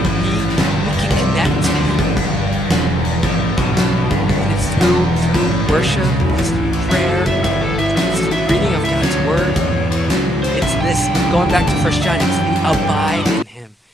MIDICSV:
0, 0, Header, 1, 5, 480
1, 0, Start_track
1, 0, Tempo, 528169
1, 50, Time_signature, 4, 2, 24, 8
1, 12200, End_track
2, 0, Start_track
2, 0, Title_t, "Electric slide guitar"
2, 0, Program_c, 0, 29
2, 6267, Note_on_c, 0, 76, 77
2, 6432, Note_on_c, 0, 69, 77
2, 6433, Note_off_c, 0, 76, 0
2, 6596, Note_off_c, 0, 69, 0
2, 6600, Note_on_c, 0, 76, 78
2, 6750, Note_off_c, 0, 76, 0
2, 6761, Note_on_c, 0, 76, 98
2, 6918, Note_on_c, 0, 69, 81
2, 6921, Note_off_c, 0, 76, 0
2, 7073, Note_on_c, 0, 76, 87
2, 7079, Note_off_c, 0, 69, 0
2, 7225, Note_off_c, 0, 76, 0
2, 7235, Note_on_c, 0, 76, 91
2, 7397, Note_on_c, 0, 69, 67
2, 7398, Note_off_c, 0, 76, 0
2, 7559, Note_off_c, 0, 69, 0
2, 7562, Note_on_c, 0, 76, 78
2, 7702, Note_off_c, 0, 76, 0
2, 7713, Note_on_c, 0, 76, 89
2, 7860, Note_on_c, 0, 69, 76
2, 7877, Note_off_c, 0, 76, 0
2, 8029, Note_on_c, 0, 76, 72
2, 8030, Note_off_c, 0, 69, 0
2, 8194, Note_on_c, 0, 73, 78
2, 8195, Note_off_c, 0, 76, 0
2, 9134, Note_off_c, 0, 73, 0
2, 9480, Note_on_c, 0, 72, 88
2, 9641, Note_off_c, 0, 72, 0
2, 9650, Note_on_c, 0, 76, 103
2, 9806, Note_off_c, 0, 76, 0
2, 9819, Note_on_c, 0, 79, 82
2, 10436, Note_off_c, 0, 79, 0
2, 10455, Note_on_c, 0, 81, 75
2, 10609, Note_off_c, 0, 81, 0
2, 10622, Note_on_c, 0, 79, 95
2, 10772, Note_off_c, 0, 79, 0
2, 10779, Note_on_c, 0, 74, 84
2, 10931, Note_off_c, 0, 74, 0
2, 10936, Note_on_c, 0, 76, 89
2, 11089, Note_off_c, 0, 76, 0
2, 11100, Note_on_c, 0, 79, 96
2, 12027, Note_off_c, 0, 79, 0
2, 12200, End_track
3, 0, Start_track
3, 0, Title_t, "Overdriven electric guitar"
3, 0, Program_c, 1, 29
3, 47, Note_on_c, 1, 45, 119
3, 520, Note_on_c, 1, 43, 101
3, 523, Note_off_c, 1, 45, 0
3, 999, Note_off_c, 1, 43, 0
3, 1001, Note_on_c, 1, 48, 95
3, 1300, Note_off_c, 1, 48, 0
3, 1303, Note_on_c, 1, 50, 102
3, 1783, Note_off_c, 1, 50, 0
3, 1801, Note_on_c, 1, 45, 103
3, 1960, Note_on_c, 1, 43, 118
3, 1963, Note_off_c, 1, 45, 0
3, 2436, Note_off_c, 1, 43, 0
3, 2436, Note_on_c, 1, 40, 96
3, 2917, Note_off_c, 1, 40, 0
3, 2932, Note_on_c, 1, 45, 107
3, 3242, Note_off_c, 1, 45, 0
3, 3242, Note_on_c, 1, 47, 98
3, 3712, Note_off_c, 1, 47, 0
3, 3719, Note_on_c, 1, 43, 99
3, 3863, Note_off_c, 1, 43, 0
3, 3874, Note_on_c, 1, 43, 108
3, 4352, Note_off_c, 1, 43, 0
3, 4356, Note_on_c, 1, 40, 99
3, 4837, Note_off_c, 1, 40, 0
3, 4838, Note_on_c, 1, 45, 98
3, 5143, Note_off_c, 1, 45, 0
3, 5146, Note_on_c, 1, 47, 99
3, 5315, Note_off_c, 1, 47, 0
3, 5323, Note_on_c, 1, 49, 110
3, 5792, Note_off_c, 1, 49, 0
3, 5795, Note_on_c, 1, 45, 82
3, 5803, Note_on_c, 1, 52, 92
3, 6085, Note_off_c, 1, 45, 0
3, 6089, Note_off_c, 1, 52, 0
3, 6108, Note_on_c, 1, 52, 80
3, 6112, Note_on_c, 1, 45, 66
3, 6260, Note_off_c, 1, 45, 0
3, 6265, Note_off_c, 1, 52, 0
3, 6271, Note_on_c, 1, 45, 67
3, 6272, Note_on_c, 1, 54, 76
3, 6563, Note_off_c, 1, 45, 0
3, 6563, Note_off_c, 1, 54, 0
3, 6586, Note_on_c, 1, 45, 76
3, 6588, Note_on_c, 1, 54, 79
3, 6744, Note_off_c, 1, 45, 0
3, 6745, Note_off_c, 1, 54, 0
3, 6758, Note_on_c, 1, 52, 95
3, 6759, Note_on_c, 1, 45, 73
3, 7046, Note_off_c, 1, 52, 0
3, 7047, Note_off_c, 1, 45, 0
3, 7082, Note_on_c, 1, 45, 70
3, 7084, Note_on_c, 1, 52, 69
3, 7233, Note_off_c, 1, 45, 0
3, 7234, Note_off_c, 1, 52, 0
3, 7250, Note_on_c, 1, 45, 81
3, 7256, Note_on_c, 1, 54, 89
3, 7533, Note_off_c, 1, 45, 0
3, 7536, Note_off_c, 1, 54, 0
3, 7561, Note_on_c, 1, 45, 75
3, 7564, Note_on_c, 1, 54, 79
3, 7706, Note_off_c, 1, 45, 0
3, 7714, Note_off_c, 1, 54, 0
3, 7717, Note_on_c, 1, 45, 81
3, 7727, Note_on_c, 1, 52, 89
3, 8007, Note_off_c, 1, 45, 0
3, 8012, Note_off_c, 1, 52, 0
3, 8033, Note_on_c, 1, 45, 75
3, 8043, Note_on_c, 1, 52, 75
3, 8183, Note_off_c, 1, 45, 0
3, 8194, Note_off_c, 1, 52, 0
3, 8194, Note_on_c, 1, 45, 72
3, 8200, Note_on_c, 1, 54, 82
3, 8485, Note_off_c, 1, 45, 0
3, 8488, Note_off_c, 1, 54, 0
3, 8504, Note_on_c, 1, 45, 67
3, 8512, Note_on_c, 1, 54, 73
3, 8665, Note_off_c, 1, 45, 0
3, 8668, Note_off_c, 1, 54, 0
3, 8676, Note_on_c, 1, 45, 72
3, 8686, Note_on_c, 1, 52, 89
3, 8967, Note_off_c, 1, 45, 0
3, 8972, Note_off_c, 1, 52, 0
3, 8998, Note_on_c, 1, 45, 63
3, 8998, Note_on_c, 1, 52, 78
3, 9148, Note_off_c, 1, 45, 0
3, 9152, Note_off_c, 1, 52, 0
3, 9159, Note_on_c, 1, 45, 83
3, 9163, Note_on_c, 1, 54, 97
3, 9448, Note_off_c, 1, 45, 0
3, 9450, Note_off_c, 1, 54, 0
3, 9483, Note_on_c, 1, 45, 84
3, 9486, Note_on_c, 1, 54, 85
3, 9634, Note_off_c, 1, 45, 0
3, 9635, Note_off_c, 1, 54, 0
3, 9641, Note_on_c, 1, 43, 85
3, 9649, Note_on_c, 1, 50, 91
3, 9929, Note_off_c, 1, 43, 0
3, 9933, Note_off_c, 1, 50, 0
3, 9953, Note_on_c, 1, 43, 72
3, 9960, Note_on_c, 1, 50, 73
3, 10109, Note_off_c, 1, 43, 0
3, 10112, Note_off_c, 1, 50, 0
3, 10126, Note_on_c, 1, 43, 62
3, 10135, Note_on_c, 1, 52, 82
3, 10412, Note_off_c, 1, 43, 0
3, 10416, Note_off_c, 1, 52, 0
3, 10449, Note_on_c, 1, 43, 78
3, 10453, Note_on_c, 1, 52, 89
3, 10594, Note_off_c, 1, 43, 0
3, 10599, Note_off_c, 1, 52, 0
3, 10605, Note_on_c, 1, 43, 80
3, 10612, Note_on_c, 1, 50, 91
3, 10891, Note_off_c, 1, 43, 0
3, 10894, Note_off_c, 1, 50, 0
3, 10917, Note_on_c, 1, 43, 67
3, 10920, Note_on_c, 1, 50, 66
3, 11071, Note_off_c, 1, 43, 0
3, 11072, Note_off_c, 1, 50, 0
3, 11086, Note_on_c, 1, 43, 89
3, 11088, Note_on_c, 1, 52, 101
3, 11371, Note_off_c, 1, 43, 0
3, 11372, Note_off_c, 1, 52, 0
3, 11401, Note_on_c, 1, 43, 72
3, 11403, Note_on_c, 1, 52, 89
3, 11552, Note_off_c, 1, 43, 0
3, 11554, Note_off_c, 1, 52, 0
3, 11572, Note_on_c, 1, 43, 76
3, 11583, Note_on_c, 1, 50, 112
3, 11854, Note_off_c, 1, 43, 0
3, 11859, Note_off_c, 1, 50, 0
3, 11890, Note_on_c, 1, 43, 75
3, 11901, Note_on_c, 1, 50, 72
3, 12037, Note_off_c, 1, 43, 0
3, 12042, Note_off_c, 1, 50, 0
3, 12051, Note_on_c, 1, 43, 74
3, 12060, Note_on_c, 1, 52, 70
3, 12200, Note_off_c, 1, 43, 0
3, 12200, Note_off_c, 1, 52, 0
3, 12200, End_track
4, 0, Start_track
4, 0, Title_t, "Fingered electric bass"
4, 0, Program_c, 2, 33
4, 40, Note_on_c, 2, 33, 90
4, 491, Note_off_c, 2, 33, 0
4, 524, Note_on_c, 2, 31, 115
4, 973, Note_off_c, 2, 31, 0
4, 1004, Note_on_c, 2, 36, 94
4, 1298, Note_off_c, 2, 36, 0
4, 1327, Note_on_c, 2, 38, 98
4, 1771, Note_off_c, 2, 38, 0
4, 1805, Note_on_c, 2, 33, 96
4, 1959, Note_off_c, 2, 33, 0
4, 1966, Note_on_c, 2, 31, 83
4, 2413, Note_off_c, 2, 31, 0
4, 2451, Note_on_c, 2, 28, 99
4, 2896, Note_off_c, 2, 28, 0
4, 2936, Note_on_c, 2, 33, 97
4, 3224, Note_off_c, 2, 33, 0
4, 3251, Note_on_c, 2, 35, 102
4, 3693, Note_off_c, 2, 35, 0
4, 3735, Note_on_c, 2, 31, 101
4, 3883, Note_off_c, 2, 31, 0
4, 3902, Note_on_c, 2, 31, 88
4, 4342, Note_off_c, 2, 31, 0
4, 4382, Note_on_c, 2, 28, 103
4, 4822, Note_off_c, 2, 28, 0
4, 4861, Note_on_c, 2, 33, 98
4, 5147, Note_off_c, 2, 33, 0
4, 5168, Note_on_c, 2, 35, 82
4, 5317, Note_off_c, 2, 35, 0
4, 5323, Note_on_c, 2, 37, 87
4, 5772, Note_off_c, 2, 37, 0
4, 5809, Note_on_c, 2, 33, 81
4, 6272, Note_off_c, 2, 33, 0
4, 6278, Note_on_c, 2, 30, 98
4, 6749, Note_off_c, 2, 30, 0
4, 6766, Note_on_c, 2, 31, 85
4, 7234, Note_off_c, 2, 31, 0
4, 7238, Note_on_c, 2, 33, 88
4, 7710, Note_off_c, 2, 33, 0
4, 7723, Note_on_c, 2, 37, 86
4, 8190, Note_off_c, 2, 37, 0
4, 8195, Note_on_c, 2, 38, 100
4, 8669, Note_off_c, 2, 38, 0
4, 8689, Note_on_c, 2, 40, 84
4, 9156, Note_off_c, 2, 40, 0
4, 9161, Note_on_c, 2, 37, 83
4, 9632, Note_off_c, 2, 37, 0
4, 9653, Note_on_c, 2, 35, 86
4, 10116, Note_off_c, 2, 35, 0
4, 10121, Note_on_c, 2, 37, 98
4, 10592, Note_off_c, 2, 37, 0
4, 10613, Note_on_c, 2, 38, 94
4, 11078, Note_off_c, 2, 38, 0
4, 11092, Note_on_c, 2, 42, 83
4, 11557, Note_off_c, 2, 42, 0
4, 11570, Note_on_c, 2, 43, 72
4, 12036, Note_off_c, 2, 43, 0
4, 12046, Note_on_c, 2, 45, 94
4, 12200, Note_off_c, 2, 45, 0
4, 12200, End_track
5, 0, Start_track
5, 0, Title_t, "Drums"
5, 40, Note_on_c, 9, 49, 71
5, 43, Note_on_c, 9, 36, 101
5, 131, Note_off_c, 9, 49, 0
5, 134, Note_off_c, 9, 36, 0
5, 352, Note_on_c, 9, 49, 57
5, 443, Note_off_c, 9, 49, 0
5, 446, Note_on_c, 9, 38, 31
5, 523, Note_on_c, 9, 49, 85
5, 527, Note_off_c, 9, 38, 0
5, 527, Note_on_c, 9, 38, 105
5, 614, Note_off_c, 9, 49, 0
5, 618, Note_off_c, 9, 38, 0
5, 840, Note_on_c, 9, 49, 63
5, 931, Note_off_c, 9, 49, 0
5, 1006, Note_on_c, 9, 36, 97
5, 1011, Note_on_c, 9, 49, 80
5, 1097, Note_off_c, 9, 36, 0
5, 1102, Note_off_c, 9, 49, 0
5, 1321, Note_on_c, 9, 36, 105
5, 1321, Note_on_c, 9, 49, 62
5, 1412, Note_off_c, 9, 36, 0
5, 1412, Note_off_c, 9, 49, 0
5, 1488, Note_on_c, 9, 49, 80
5, 1491, Note_on_c, 9, 38, 101
5, 1578, Note_off_c, 9, 49, 0
5, 1582, Note_off_c, 9, 38, 0
5, 1806, Note_on_c, 9, 36, 102
5, 1815, Note_on_c, 9, 49, 61
5, 1897, Note_off_c, 9, 36, 0
5, 1906, Note_off_c, 9, 49, 0
5, 1970, Note_on_c, 9, 36, 104
5, 1977, Note_on_c, 9, 49, 84
5, 2061, Note_off_c, 9, 36, 0
5, 2068, Note_off_c, 9, 49, 0
5, 2294, Note_on_c, 9, 49, 58
5, 2385, Note_off_c, 9, 49, 0
5, 2455, Note_on_c, 9, 49, 69
5, 2459, Note_on_c, 9, 38, 118
5, 2546, Note_off_c, 9, 49, 0
5, 2550, Note_off_c, 9, 38, 0
5, 2770, Note_on_c, 9, 49, 63
5, 2861, Note_off_c, 9, 49, 0
5, 2934, Note_on_c, 9, 49, 80
5, 2937, Note_on_c, 9, 36, 96
5, 3025, Note_off_c, 9, 49, 0
5, 3028, Note_off_c, 9, 36, 0
5, 3251, Note_on_c, 9, 36, 105
5, 3259, Note_on_c, 9, 49, 56
5, 3342, Note_off_c, 9, 36, 0
5, 3349, Note_off_c, 9, 49, 0
5, 3423, Note_on_c, 9, 49, 78
5, 3427, Note_on_c, 9, 38, 114
5, 3514, Note_off_c, 9, 49, 0
5, 3517, Note_off_c, 9, 38, 0
5, 3734, Note_on_c, 9, 36, 112
5, 3742, Note_on_c, 9, 49, 57
5, 3825, Note_off_c, 9, 36, 0
5, 3833, Note_off_c, 9, 49, 0
5, 3902, Note_on_c, 9, 36, 106
5, 3906, Note_on_c, 9, 49, 73
5, 3993, Note_off_c, 9, 36, 0
5, 3997, Note_off_c, 9, 49, 0
5, 4216, Note_on_c, 9, 49, 61
5, 4307, Note_off_c, 9, 49, 0
5, 4368, Note_on_c, 9, 49, 74
5, 4372, Note_on_c, 9, 38, 118
5, 4459, Note_off_c, 9, 49, 0
5, 4462, Note_off_c, 9, 38, 0
5, 4692, Note_on_c, 9, 49, 60
5, 4783, Note_off_c, 9, 49, 0
5, 4857, Note_on_c, 9, 36, 110
5, 4859, Note_on_c, 9, 49, 90
5, 4948, Note_off_c, 9, 36, 0
5, 4950, Note_off_c, 9, 49, 0
5, 5168, Note_on_c, 9, 36, 96
5, 5168, Note_on_c, 9, 49, 58
5, 5259, Note_off_c, 9, 36, 0
5, 5259, Note_off_c, 9, 49, 0
5, 5330, Note_on_c, 9, 48, 62
5, 5421, Note_off_c, 9, 48, 0
5, 5477, Note_on_c, 9, 38, 55
5, 5568, Note_off_c, 9, 38, 0
5, 5635, Note_on_c, 9, 45, 99
5, 5722, Note_on_c, 9, 43, 88
5, 5726, Note_off_c, 9, 45, 0
5, 5801, Note_on_c, 9, 51, 90
5, 5807, Note_on_c, 9, 36, 97
5, 5813, Note_off_c, 9, 43, 0
5, 5892, Note_off_c, 9, 51, 0
5, 5898, Note_off_c, 9, 36, 0
5, 6118, Note_on_c, 9, 51, 66
5, 6209, Note_off_c, 9, 51, 0
5, 6280, Note_on_c, 9, 51, 82
5, 6283, Note_on_c, 9, 38, 100
5, 6371, Note_off_c, 9, 51, 0
5, 6374, Note_off_c, 9, 38, 0
5, 6596, Note_on_c, 9, 51, 67
5, 6599, Note_on_c, 9, 36, 82
5, 6687, Note_off_c, 9, 51, 0
5, 6690, Note_off_c, 9, 36, 0
5, 6764, Note_on_c, 9, 36, 98
5, 6764, Note_on_c, 9, 51, 87
5, 6854, Note_off_c, 9, 51, 0
5, 6855, Note_off_c, 9, 36, 0
5, 7076, Note_on_c, 9, 51, 60
5, 7167, Note_off_c, 9, 51, 0
5, 7242, Note_on_c, 9, 51, 77
5, 7246, Note_on_c, 9, 38, 107
5, 7333, Note_off_c, 9, 51, 0
5, 7337, Note_off_c, 9, 38, 0
5, 7554, Note_on_c, 9, 51, 67
5, 7645, Note_off_c, 9, 51, 0
5, 7715, Note_on_c, 9, 51, 86
5, 7719, Note_on_c, 9, 36, 113
5, 7806, Note_off_c, 9, 51, 0
5, 7810, Note_off_c, 9, 36, 0
5, 8041, Note_on_c, 9, 51, 61
5, 8127, Note_on_c, 9, 38, 30
5, 8132, Note_off_c, 9, 51, 0
5, 8208, Note_on_c, 9, 51, 92
5, 8212, Note_off_c, 9, 38, 0
5, 8212, Note_on_c, 9, 38, 96
5, 8299, Note_off_c, 9, 51, 0
5, 8303, Note_off_c, 9, 38, 0
5, 8519, Note_on_c, 9, 36, 67
5, 8523, Note_on_c, 9, 51, 66
5, 8610, Note_off_c, 9, 36, 0
5, 8613, Note_off_c, 9, 51, 0
5, 8689, Note_on_c, 9, 36, 118
5, 8689, Note_on_c, 9, 51, 93
5, 8780, Note_off_c, 9, 36, 0
5, 8780, Note_off_c, 9, 51, 0
5, 9013, Note_on_c, 9, 51, 75
5, 9104, Note_off_c, 9, 51, 0
5, 9179, Note_on_c, 9, 51, 88
5, 9182, Note_on_c, 9, 38, 98
5, 9270, Note_off_c, 9, 51, 0
5, 9273, Note_off_c, 9, 38, 0
5, 9490, Note_on_c, 9, 51, 76
5, 9580, Note_off_c, 9, 51, 0
5, 9651, Note_on_c, 9, 51, 96
5, 9653, Note_on_c, 9, 36, 102
5, 9742, Note_off_c, 9, 51, 0
5, 9744, Note_off_c, 9, 36, 0
5, 9975, Note_on_c, 9, 51, 67
5, 10066, Note_off_c, 9, 51, 0
5, 10132, Note_on_c, 9, 51, 94
5, 10136, Note_on_c, 9, 38, 113
5, 10223, Note_off_c, 9, 51, 0
5, 10227, Note_off_c, 9, 38, 0
5, 10448, Note_on_c, 9, 36, 82
5, 10453, Note_on_c, 9, 51, 73
5, 10539, Note_off_c, 9, 36, 0
5, 10544, Note_off_c, 9, 51, 0
5, 10609, Note_on_c, 9, 51, 91
5, 10613, Note_on_c, 9, 36, 108
5, 10699, Note_off_c, 9, 51, 0
5, 10704, Note_off_c, 9, 36, 0
5, 10929, Note_on_c, 9, 51, 61
5, 11020, Note_off_c, 9, 51, 0
5, 11087, Note_on_c, 9, 51, 83
5, 11090, Note_on_c, 9, 38, 102
5, 11178, Note_off_c, 9, 51, 0
5, 11181, Note_off_c, 9, 38, 0
5, 11412, Note_on_c, 9, 51, 66
5, 11503, Note_off_c, 9, 51, 0
5, 11569, Note_on_c, 9, 51, 88
5, 11572, Note_on_c, 9, 36, 109
5, 11660, Note_off_c, 9, 51, 0
5, 11663, Note_off_c, 9, 36, 0
5, 11885, Note_on_c, 9, 51, 59
5, 11976, Note_off_c, 9, 51, 0
5, 12046, Note_on_c, 9, 51, 88
5, 12049, Note_on_c, 9, 38, 112
5, 12136, Note_off_c, 9, 51, 0
5, 12140, Note_off_c, 9, 38, 0
5, 12200, End_track
0, 0, End_of_file